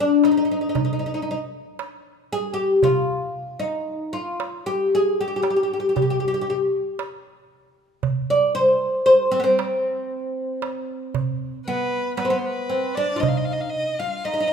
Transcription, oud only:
0.00 0.24 D4 medium
0.25 0.30 D#4 medium
0.31 0.36 D#4 medium
0.37 0.44 D#4 medium
0.45 0.50 D#4 soft
0.51 0.60 D#4 medium
0.61 0.68 D#4 soft
0.69 0.74 D#4 medium
0.75 0.83 D#4 soft
0.85 0.92 D#4 soft
0.93 0.98 D#4 soft
0.99 1.05 D#4 soft
1.06 1.13 D#4 medium
1.14 1.21 D#4 medium
1.22 1.29 D#4 medium
1.31 1.38 D#4 medium
2.32 2.53 G#4 loud
2.54 2.83 G4 medium
2.84 3.64 F4 medium
3.59 4.14 D#4 medium
4.13 4.66 F4 medium
4.66 4.94 G4 medium
4.95 5.19 G#4 medium
5.21 5.26 G4 medium
5.28 5.34 G4 medium
5.36 5.41 G4 medium
5.42 5.48 G4 medium
5.50 5.55 G4 medium
5.56 5.62 G4 soft
5.63 5.70 G4 medium
5.73 5.79 G4 soft
5.80 5.86 G4 medium
5.89 5.94 G4 soft
5.96 6.01 G4 medium
6.02 6.08 G4 soft
6.10 6.16 G4 medium
6.20 6.25 G4 soft
6.28 6.33 G4 medium
6.34 6.39 G4 medium
6.41 6.47 G4 medium
6.50 6.55 G4 medium
8.30 8.54 D5 medium
8.55 9.05 C5 loud
9.06 9.31 C5 medium
9.32 9.39 C4 medium
9.40 9.43 B3 medium
9.44 11.58 C4 medium
11.68 12.16 B3 medium
12.17 12.25 B3 medium
12.25 12.32 C4 medium
12.30 12.70 B3 medium
12.69 12.97 C4 medium
12.97 13.14 D4 medium
13.16 13.99 D#4 medium
13.16 13.20 F4 medium
14.00 14.25 F4 medium
14.25 14.32 D#4 medium
14.34 14.39 D#4 medium
14.40 14.46 D#4 medium
14.47 14.53 D#4 medium

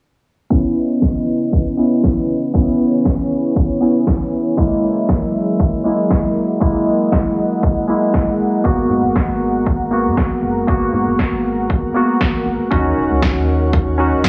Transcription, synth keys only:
0.50 1.75 B3 medium
0.50 1.76 C#4 medium
0.50 1.76 E4 loud
1.77 2.51 B3 medium
1.77 2.52 C#4 medium
1.77 2.52 E4 medium
2.54 3.79 B3 medium
2.54 3.79 C#4 medium
2.54 3.80 E4 loud
3.81 4.55 B3 medium
3.81 4.55 C#4 medium
3.81 4.56 E4 medium
4.57 5.82 G#3 medium
4.57 5.82 A#3 medium
4.57 5.83 E4 loud
5.84 6.58 G#3 medium
5.84 6.59 A#3 medium
5.84 6.59 E4 medium
6.60 7.85 G#3 medium
6.60 7.86 A#3 medium
6.60 7.86 E4 loud
7.88 8.62 G#3 medium
7.88 8.62 A#3 medium
7.88 8.63 E4 medium
8.64 9.89 A#3 medium
8.64 9.89 B3 medium
8.64 9.90 F#4 loud
9.91 10.65 A#3 medium
9.91 10.66 B3 medium
9.91 10.66 F#4 medium
10.67 11.92 A#3 medium
10.67 11.93 B3 medium
10.67 11.93 F#4 loud
11.94 12.68 A#3 medium
11.94 12.69 B3 medium
11.94 12.69 F#4 medium
12.71 13.96 C#4 loud
12.71 13.96 D#4 medium
12.71 13.97 F#4 loud
13.98 14.29 C#4 medium
13.98 14.29 D#4 medium
13.98 14.29 F#4 medium

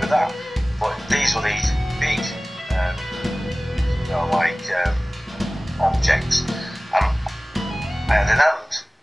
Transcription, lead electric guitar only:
0.00 0.54 B4 loud
1.13 1.25 B5 medium
1.25 1.38 G#5 medium
1.37 2.15 F#5 loud
2.18 2.32 E5 medium
2.32 2.57 C#5 medium
2.59 2.84 E5 medium
2.86 2.98 C#5 medium
2.98 4.55 B4 loud
7.56 7.70 B5 medium
7.70 7.83 G#5 medium
7.84 8.41 F#5 loud

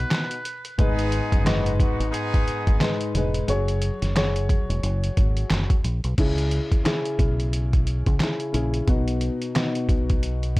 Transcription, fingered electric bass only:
0.79 1.19 G#1 loud
1.32 1.83 F#1 medium
2.00 2.10 G#1 loud
2.67 2.78 G#1 loud
3.15 3.40 E1 medium
3.48 3.89 F#1 loud
4.02 4.53 F#1 medium
4.69 4.80 E1 medium
4.83 5.09 F#1 loud
5.17 5.43 G#1 medium
5.51 5.66 F#1 loud
5.84 5.99 A#1 medium
6.04 6.15 B1 medium
6.18 6.59 C#2 loud
7.19 8.02 B1 loud
8.06 8.17 C#2 loud
8.54 8.80 A#1 medium
8.88 9.28 B1 loud
9.89 10.59 B1 medium

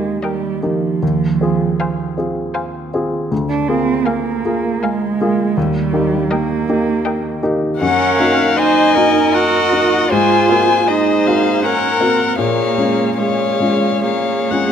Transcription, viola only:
0.24 0.82 A#4 soft
1.80 2.36 C5 soft
2.55 3.12 C5 soft
4.06 4.64 A#4 soft
4.83 5.38 A#4 soft
6.31 6.86 A#4 medium
7.06 7.62 A#4 medium
7.80 8.58 A#4 soft
8.57 8.96 C5 medium
8.95 10.11 A#4 soft
10.11 10.87 G#4 soft
10.89 11.66 G#4 soft
11.65 12.38 A#4 soft
12.39 13.14 G#4 soft
13.18 14.02 G#4 soft
14.04 14.71 G#4 soft

